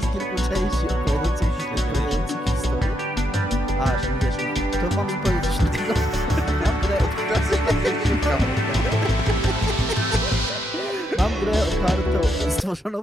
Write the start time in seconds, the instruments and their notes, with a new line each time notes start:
0.02 analog synth bass B1, clean electric guitar B2, analog synth pad D3 B3 F#4 C#5, synth arpeggio sound B3, analog polysynth D4 B4 C#5, kick, closed hi-hat, mid tom, riser
0.20 clean electric guitar B3, synth arpeggio sound D4, closed hi-hat
0.37 analog synth bass B1, clean electric guitar F#3, synth arpeggio sound B3, closed hi-hat
0.55 analog synth bass F#1, clean electric guitar B2, analog polysynth D4 B4 C#5, synth arpeggio sound F#4, closed hi-hat
0.72 analog synth bass B1, synth arpeggio sound B3, closed hi-hat
0.89 analog synth bass B1, clean electric guitar F#3, synth arpeggio sound D4, closed hi-hat
1.07 analog synth bass B1, clean electric guitar B2, synth arpeggio sound B3, analog polysynth D4 B4 C#5, kick, closed hi-hat, mid tom
1.24 analog synth bass B1, clean electric guitar B2, synth arpeggio sound F#4, kick, closed hi-hat
1.42 analog synth bass B1, clean electric guitar B2, synth arpeggio sound B3, kick, closed hi-hat, mid tom
1.59 clean electric guitar B3, synth arpeggio sound D4, closed hi-hat
1.77 analog synth bass B1, clean electric guitar F#3, synth arpeggio sound B3, closed hi-hat
1.94 analog synth bass B1, clean electric guitar B2, synth arpeggio sound F#4, closed hi-hat, mid tom
2.11 analog synth bass F#1, synth arpeggio sound B3, closed hi-hat
2.29 clean electric guitar F#3, synth arpeggio sound D4, closed hi-hat
2.46 analog synth bass B1, clean electric guitar B2, synth arpeggio sound B3, closed hi-hat, mid tom
2.64 analog synth bass B1, clean electric guitar B2, synth arpeggio sound F#4, closed hi-hat
2.81 analog synth bass G1, clean electric guitar G3, analog synth pad G3 B3 G4, synth arpeggio sound B3, analog polysynth D4 G4 B4, kick, closed hi-hat, mid tom
2.99 synth arpeggio sound G4, clean electric guitar G4, closed hi-hat
3.16 analog synth bass G1, synth arpeggio sound B3, clean electric guitar D4, closed hi-hat
3.34 analog synth bass G2, clean electric guitar G3, analog polysynth D4 G4 B4, synth arpeggio sound B4, closed hi-hat, mid tom
3.51 analog synth bass G1, synth arpeggio sound B3, closed hi-hat
3.68 analog synth bass G1, clean electric guitar D4, synth arpeggio sound G4, closed hi-hat
3.85 analog synth bass G1, clean electric guitar G3, synth arpeggio sound B3, analog polysynth D4 G4 B4, kick, closed hi-hat, mid tom
4.03 analog synth bass G1, clean electric guitar G3, synth arpeggio sound B4, kick, closed hi-hat
4.21 analog synth bass G1, clean electric guitar G3, synth arpeggio sound B3, kick, closed hi-hat, mid tom
4.38 clean electric guitar G4, synth arpeggio sound G4, closed hi-hat
4.56 analog synth bass G1, synth arpeggio sound B3, clean electric guitar D4, kick, closed hi-hat
4.73 analog synth bass G1, clean electric guitar G3, synth arpeggio sound B4, closed hi-hat
4.91 analog synth bass G2, synth arpeggio sound B3, closed hi-hat
5.08 clean electric guitar D4, synth arpeggio sound G4, closed hi-hat
5.25 analog synth bass G1, clean electric guitar G3, synth arpeggio sound B3, closed hi-hat, mid tom
5.43 analog synth bass G1, clean electric guitar G3, synth arpeggio sound B4, closed hi-hat
5.59 analog synth bass D2, clean electric guitar D3, analog synth pad F#3 A3 F#4, analog polysynth D4 F#4 A4, synth arpeggio sound D4, kick, closed hi-hat, mid tom
5.78 clean electric guitar D4, synth arpeggio sound A4, closed hi-hat
5.95 analog synth bass D2, clean electric guitar A3, synth arpeggio sound D4, closed hi-hat, mid tom
6.13 analog synth bass D1, clean electric guitar D3, analog polysynth D4 F#4 A4, synth arpeggio sound D5, closed hi-hat
6.30 analog synth bass D2, synth arpeggio sound D4, closed hi-hat, mid tom
6.48 analog synth bass D2, clean electric guitar A3, synth arpeggio sound A4, closed hi-hat
6.65 analog synth bass D2, clean electric guitar D3, synth arpeggio sound D4, analog polysynth D4 F#4 A4, kick, closed hi-hat, mid tom
6.82 analog synth bass D2, clean electric guitar D3, synth arpeggio sound D5, kick, closed hi-hat
7.00 analog synth bass D2, clean electric guitar D3, synth arpeggio sound D4, kick, closed hi-hat, mid tom
7.18 clean electric guitar D4, synth arpeggio sound A4, closed hi-hat
7.35 analog synth bass D2, clean electric guitar A3, synth arpeggio sound D4, closed hi-hat, mid tom
7.52 analog synth bass D2, clean electric guitar D3, synth arpeggio sound D5, closed hi-hat
7.70 analog synth bass D1, synth arpeggio sound D4, closed hi-hat, mid tom
7.87 clean electric guitar A3, synth arpeggio sound A4, closed hi-hat
8.05 analog synth bass D2, clean electric guitar D3, synth arpeggio sound D4, closed hi-hat, mid tom
8.22 analog synth bass D2, clean electric guitar D3, synth arpeggio sound D5, closed hi-hat
8.39 analog synth bass A1, clean electric guitar A2, analog synth pad C3 G3 A3 E4, analog polysynth C4 G4 A4, synth arpeggio sound C4, kick, closed hi-hat, mid tom
8.57 clean electric guitar A3, synth arpeggio sound G4, closed hi-hat, mid tom
8.74 analog synth bass A1, clean electric guitar E3, synth arpeggio sound C4, closed hi-hat, mid tom
8.92 clean electric guitar A2, analog synth bass A2, analog polysynth C4 G4 A4, synth arpeggio sound A4, closed hi-hat, mid tom
9.09 analog synth bass A1, synth arpeggio sound C4, closed hi-hat, mid tom
9.26 analog synth bass A1, clean electric guitar E3, synth arpeggio sound G4, closed hi-hat, mid tom
9.44 analog synth bass A1, clean electric guitar A2, analog polysynth C4 G4 A4, synth arpeggio sound C4, kick, closed hi-hat, mid tom
9.61 analog synth bass A1, clean electric guitar A2, synth arpeggio sound A4, kick, closed hi-hat, mid tom
9.79 analog synth bass A1, clean electric guitar A2, synth arpeggio sound C4, kick, closed hi-hat, mid tom
9.96 clean electric guitar A3, synth arpeggio sound G4, closed hi-hat, mid tom
10.13 analog synth bass A1, clean electric guitar E3, analog polysynth C4 G4 B4, synth arpeggio sound C4, kick, closed hi-hat, mid tom
10.31 analog synth bass A1, clean electric guitar A2, synth arpeggio sound C4, closed hi-hat, mid tom
11.19 analog synth bass D2, analog synth pad D3 E3 A3 E4, synth arpeggio sound D4, analog polysynth D4 E4 F#4, soft synth lead B4, kick, closed hi-hat, crash, impact
11.36 synth arpeggio sound F#4
11.53 analog synth bass D2, synth arpeggio sound D4, open hi-hat
11.71 analog synth bass D1, analog polysynth D4 E4 F#4, synth arpeggio sound A4, closed hi-hat
11.88 analog synth bass D2, synth arpeggio sound D4, snare, closed hi-hat
12.06 analog synth bass D2, synth arpeggio sound F#4
12.23 analog synth bass D2, analog polysynth D4 E4 F#5, synth arpeggio sound D4, kick, open hi-hat
12.40 analog synth bass D2, synth arpeggio sound A4, closed hi-hat